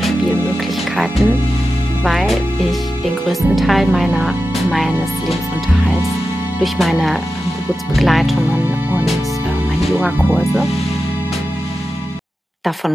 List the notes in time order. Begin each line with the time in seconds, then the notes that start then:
Already playing: E2 F3 G#4 B4 D5 F5 G#5 D6 E6
0.02 G#3 B3, brush sweep, snare, hi-hat pedal
0.10 D4
0.78 snare
1.15 B1 B3 C#4 E4, brush sweep, snare
1.90 E4
2.28 F4, brush sweep, snare, hi-hat pedal
2.66 G#4
3.04 B4, muted upright bass stroke
3.40 A1 E3 F#3 B3 A4 F#5 B5 C#6, brush sweep
3.45 C#4
4.54 brush sweep, snare, hi-hat pedal
5.30 snare
5.67 E2 F#3 A3, brush sweep
5.71 B3
6.80 brush sweep, snare, hi-hat pedal
7.88 D3
7.93 B1 A3 A4 B5 D6, brush sweep, snare
7.99 C#4
9.06 A4, brush sweep, snare, hi-hat pedal
9.43 D2 F#4
9.80 F2 D4, snare
10.15 E2 D3
10.19 F#3 G#3 G#4 E5, brush sweep
10.26 B3
11.32 brush sweep, snare, hi-hat pedal